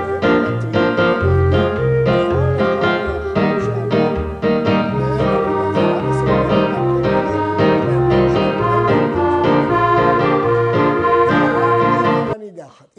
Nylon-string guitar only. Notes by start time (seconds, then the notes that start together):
0.22 F3 A#3 D4 F4
0.73 F3 A#3 D4 F4
0.97 F3 A#3 D4 F4
1.52 F3 G#3 C4 F4
2.06 F3 G#3 C4 F4
2.58 F3 G#3 C4 F4
2.81 F3 G#3 C4 F4
3.35 D#3 G3 A#3 D#4
3.91 D#3 G3 A#3 D#4
4.42 D#3 G3 A#3 D#4
4.65 D#3 G3 A#3 D#4
5.18 D#3 G3 C4 D#4
5.75 D#3 G3 C4 D#4
6.26 D#3 G3 C4 D#4
6.49 D#3 G3 C4 D#4
7.03 D#3 G3 C4 D#4
7.58 D#3 G3 C4 D#4
8.10 D#3 G3 C4 D#4
8.34 D#3 G3 C4 D#4
8.87 D3 F3 A#3 D4
9.43 D3 F3 A#3 D4
9.96 D3 F3 A#3 D4
10.19 D3 F3 A#3 D4
10.73 D3 F3 A#3 D4
11.29 D3 F3 A#3 D4
11.80 D3 F3 A#3 D4
12.04 D3 F3 A#3 D4